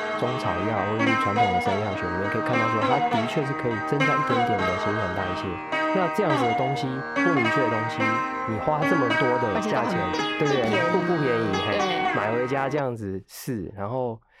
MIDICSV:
0, 0, Header, 1, 3, 480
1, 0, Start_track
1, 0, Tempo, 592885
1, 1814, Time_signature, 4, 2, 24, 8
1, 2765, Tempo, 573066
1, 5645, Tempo, 552486
1, 8525, Tempo, 533333
1, 10894, End_track
2, 0, Start_track
2, 0, Title_t, "Sitar"
2, 0, Program_c, 0, 104
2, 0, Note_on_c, 0, 56, 89
2, 370, Note_on_c, 0, 63, 38
2, 582, Note_off_c, 0, 56, 0
2, 595, Note_off_c, 0, 63, 0
2, 616, Note_on_c, 0, 63, 36
2, 800, Note_off_c, 0, 63, 0
2, 803, Note_on_c, 0, 61, 75
2, 854, Note_off_c, 0, 61, 0
2, 861, Note_on_c, 0, 60, 96
2, 1099, Note_on_c, 0, 58, 80
2, 1106, Note_off_c, 0, 60, 0
2, 1336, Note_off_c, 0, 58, 0
2, 1339, Note_on_c, 0, 56, 76
2, 1561, Note_off_c, 0, 56, 0
2, 1576, Note_on_c, 0, 63, 36
2, 1798, Note_off_c, 0, 63, 0
2, 1814, Note_on_c, 0, 63, 42
2, 2036, Note_off_c, 0, 63, 0
2, 2050, Note_on_c, 0, 60, 92
2, 2278, Note_on_c, 0, 58, 88
2, 2297, Note_off_c, 0, 60, 0
2, 2515, Note_off_c, 0, 58, 0
2, 2518, Note_on_c, 0, 56, 70
2, 2743, Note_off_c, 0, 56, 0
2, 2765, Note_on_c, 0, 63, 37
2, 2991, Note_off_c, 0, 63, 0
2, 3010, Note_on_c, 0, 63, 37
2, 3235, Note_off_c, 0, 63, 0
2, 3254, Note_on_c, 0, 60, 102
2, 3503, Note_off_c, 0, 60, 0
2, 3503, Note_on_c, 0, 58, 84
2, 3724, Note_off_c, 0, 58, 0
2, 3739, Note_on_c, 0, 63, 35
2, 3746, Note_on_c, 0, 56, 72
2, 3962, Note_off_c, 0, 63, 0
2, 3985, Note_on_c, 0, 63, 34
2, 4205, Note_off_c, 0, 63, 0
2, 4226, Note_on_c, 0, 63, 34
2, 4428, Note_off_c, 0, 56, 0
2, 4445, Note_off_c, 0, 63, 0
2, 4696, Note_on_c, 0, 63, 91
2, 4932, Note_off_c, 0, 63, 0
2, 4942, Note_on_c, 0, 63, 34
2, 5159, Note_off_c, 0, 63, 0
2, 5180, Note_on_c, 0, 58, 86
2, 5615, Note_off_c, 0, 58, 0
2, 5910, Note_on_c, 0, 61, 78
2, 6085, Note_off_c, 0, 61, 0
2, 6088, Note_on_c, 0, 65, 67
2, 6136, Note_off_c, 0, 65, 0
2, 6158, Note_on_c, 0, 63, 89
2, 6379, Note_off_c, 0, 63, 0
2, 6389, Note_on_c, 0, 63, 36
2, 6607, Note_off_c, 0, 63, 0
2, 6640, Note_on_c, 0, 60, 85
2, 7348, Note_off_c, 0, 60, 0
2, 7352, Note_on_c, 0, 61, 79
2, 7590, Note_off_c, 0, 61, 0
2, 7596, Note_on_c, 0, 63, 92
2, 8264, Note_off_c, 0, 63, 0
2, 8303, Note_on_c, 0, 63, 37
2, 8493, Note_on_c, 0, 70, 73
2, 8516, Note_off_c, 0, 63, 0
2, 8534, Note_off_c, 0, 70, 0
2, 8540, Note_on_c, 0, 68, 96
2, 8775, Note_off_c, 0, 68, 0
2, 8779, Note_on_c, 0, 66, 75
2, 9023, Note_off_c, 0, 66, 0
2, 9028, Note_on_c, 0, 63, 71
2, 9245, Note_off_c, 0, 63, 0
2, 9264, Note_on_c, 0, 63, 33
2, 9483, Note_off_c, 0, 63, 0
2, 9501, Note_on_c, 0, 63, 36
2, 9721, Note_off_c, 0, 63, 0
2, 9752, Note_on_c, 0, 68, 85
2, 9983, Note_off_c, 0, 68, 0
2, 9987, Note_on_c, 0, 66, 88
2, 10218, Note_on_c, 0, 63, 63
2, 10226, Note_off_c, 0, 66, 0
2, 10437, Note_off_c, 0, 63, 0
2, 10462, Note_on_c, 0, 63, 33
2, 10678, Note_off_c, 0, 63, 0
2, 10894, End_track
3, 0, Start_track
3, 0, Title_t, "Tanpura"
3, 0, Program_c, 1, 104
3, 0, Note_on_c, 1, 39, 61
3, 0, Note_on_c, 1, 46, 60
3, 0, Note_on_c, 1, 51, 54
3, 106, Note_off_c, 1, 51, 0
3, 106, Note_on_c, 1, 51, 61
3, 552, Note_off_c, 1, 51, 0
3, 552, Note_on_c, 1, 51, 63
3, 1001, Note_off_c, 1, 39, 0
3, 1004, Note_on_c, 1, 39, 59
3, 1455, Note_off_c, 1, 46, 0
3, 1458, Note_on_c, 1, 46, 65
3, 1918, Note_off_c, 1, 51, 0
3, 1918, Note_on_c, 1, 51, 61
3, 2361, Note_off_c, 1, 51, 0
3, 2361, Note_on_c, 1, 51, 61
3, 2801, Note_off_c, 1, 39, 0
3, 2805, Note_on_c, 1, 39, 58
3, 3261, Note_off_c, 1, 46, 0
3, 3264, Note_on_c, 1, 46, 65
3, 3729, Note_off_c, 1, 46, 0
3, 3729, Note_on_c, 1, 46, 57
3, 4192, Note_off_c, 1, 51, 0
3, 4192, Note_on_c, 1, 51, 58
3, 4646, Note_off_c, 1, 51, 0
3, 4646, Note_on_c, 1, 51, 59
3, 5081, Note_off_c, 1, 39, 0
3, 5085, Note_on_c, 1, 39, 58
3, 5543, Note_off_c, 1, 46, 0
3, 5543, Note_on_c, 1, 46, 59
3, 5997, Note_off_c, 1, 51, 0
3, 5997, Note_on_c, 1, 51, 54
3, 6448, Note_off_c, 1, 51, 0
3, 6448, Note_on_c, 1, 51, 58
3, 6900, Note_off_c, 1, 39, 0
3, 6903, Note_on_c, 1, 39, 61
3, 7345, Note_off_c, 1, 46, 0
3, 7348, Note_on_c, 1, 46, 60
3, 7805, Note_off_c, 1, 51, 0
3, 7805, Note_on_c, 1, 51, 61
3, 8254, Note_off_c, 1, 51, 0
3, 8254, Note_on_c, 1, 51, 67
3, 8700, Note_off_c, 1, 39, 0
3, 8703, Note_on_c, 1, 39, 63
3, 9153, Note_off_c, 1, 46, 0
3, 9157, Note_on_c, 1, 46, 63
3, 9603, Note_off_c, 1, 51, 0
3, 9603, Note_on_c, 1, 51, 52
3, 10049, Note_off_c, 1, 51, 0
3, 10049, Note_on_c, 1, 51, 61
3, 10499, Note_off_c, 1, 39, 0
3, 10502, Note_on_c, 1, 39, 57
3, 10894, Note_off_c, 1, 39, 0
3, 10894, Note_off_c, 1, 46, 0
3, 10894, Note_off_c, 1, 51, 0
3, 10894, End_track
0, 0, End_of_file